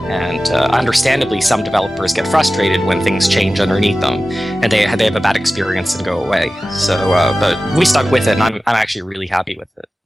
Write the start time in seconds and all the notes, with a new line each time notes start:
Already playing: E1 E2 G3 D4 E4 G4 B4
0.02 A4 D5 E5 G5 A5
0.38 D5 G5
0.70 G4 B4 D5 G5
1.06 F#4 D5 F#5 G5
1.42 E4 D5 E5 G5
1.81 D5 G5
2.16 F#1 F#2 B3 E4 A4 B4 E5 F#5 A5
2.52 B4 E5
2.87 F#3 B4 E5
3.23 G4 B4 E5 G5
3.42 E4 E5
3.59 B3 E4 F#4 B4 E5 F#5
3.96 B4 E5
4.35 F#4 B4 E5 F#5
4.72 B4 E5
5.09 B3 E4 B4 E5
5.46 E4 E5 E6
5.83 D4 D5 E5 D6
6.23 E5
6.61 G1 G2 A3 B3 G4 A4 G5 G6
6.82 D4
7.00 A4
7.18 B4
7.35 D4 E5
7.55 D3
7.69 F#4 A4 D5 F#5 F#6
7.90 B4
8.05 D4 E4 E5 G5 E6
8.24 D3
8.40 C3 A5